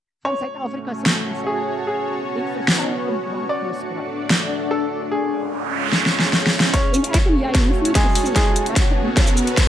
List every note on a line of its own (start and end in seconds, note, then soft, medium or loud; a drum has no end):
0.25 1.85 A3 medium
0.25 1.85 C#4 medium
0.25 5.07 F#4 medium
0.25 4.08 F#4 medium
0.25 3.46 C#5 medium
0.25 0.78 C#5 medium
0.47 3.49 C#5 medium
0.58 2.52 A5 medium
1.06 snare loud
1.47 1.74 G#4 medium
1.87 3.48 B3 medium
1.87 4.14 B3 medium
1.87 3.48 C#4 medium
1.87 2.15 G#4 medium
2.60 4.03 C#6 medium
2.68 snare loud
3.49 5.10 A3 medium
3.49 5.10 D4 medium
3.49 5.11 D4 medium
3.49 5.10 D5 medium
3.49 4.02 D5 medium
3.73 5.11 F#5 medium
3.81 5.11 D5 medium
3.95 5.11 A4 medium
4.30 snare loud
4.71 4.98 A4 medium
5.11 6.72 G#3 medium
5.11 7.38 C#4 medium
5.11 6.72 C#4 medium
5.11 6.72 F4 medium
5.11 5.39 G#4 medium
5.11 6.72 C#5 medium
5.11 noise sweep medium
5.28 6.74 G#4 medium
5.84 9.67 C#5 medium
5.84 7.38 F5 medium
5.93 snare medium
6.06 snare medium
6.20 snare medium
6.33 snare medium
6.47 snare medium
6.60 snare loud
6.74 8.34 A3 medium
6.74 7.26 C#4 medium
6.74 9.67 C#4 medium
6.74 9.67 F#4 medium
6.74 9.67 C#5 medium
6.74 7.26 C#5 medium
6.74 kick medium
6.74 snare soft
6.74 closed hi-hat medium
6.74 riser medium
6.94 closed hi-hat medium
6.94 shaker medium
7.04 closed hi-hat medium
7.14 kick loud
7.14 snare soft
7.14 closed hi-hat medium
7.19 8.97 A5 medium
7.55 kick loud
7.55 snare medium
7.55 closed hi-hat medium
7.85 closed hi-hat medium
7.95 8.23 G#3 medium
7.95 8.23 G#4 medium
7.95 kick medium
7.95 snare medium
7.95 closed hi-hat medium
8.15 open hi-hat medium
8.26 shaker soft
8.36 8.63 G#3 medium
8.36 9.67 B3 medium
8.36 8.63 G#4 medium
8.36 kick medium
8.36 snare medium
8.36 closed hi-hat medium
8.56 closed hi-hat medium
8.56 shaker medium
8.66 closed hi-hat medium
8.76 kick loud
8.76 snare medium
8.76 closed hi-hat medium
9.09 9.67 C#6 medium
9.17 kick loud
9.17 snare medium
9.17 closed hi-hat medium
9.27 shaker soft
9.37 shaker medium
9.47 closed hi-hat medium
9.57 kick medium
9.57 snare medium
9.57 closed hi-hat medium